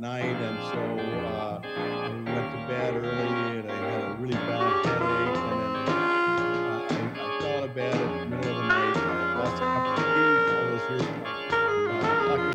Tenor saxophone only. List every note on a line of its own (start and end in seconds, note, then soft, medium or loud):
4.60 4.88 G4 medium
4.86 4.98 A#4 medium
5.00 5.24 F4 medium
5.25 5.49 C4 medium
5.51 5.90 C4 medium
5.88 6.87 F4 loud
8.69 8.94 G4 loud
8.95 9.11 A#4 medium
9.09 9.33 F4 medium
9.35 9.59 C4 medium
9.61 9.97 C4 medium
9.98 10.97 A#4 loud
11.52 11.70 A#4 medium
11.68 11.88 G#4 medium
11.86 12.02 F4 medium
12.03 12.21 A#4 loud
12.20 12.36 G#4 medium
12.37 12.53 F4 medium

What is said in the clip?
night. And so uh, I went to bed early and I had a really bad headache. And then uh, I, I fell out of bed at the middle of the night. I lost a couple of teeth all those years playing uh, hockey. I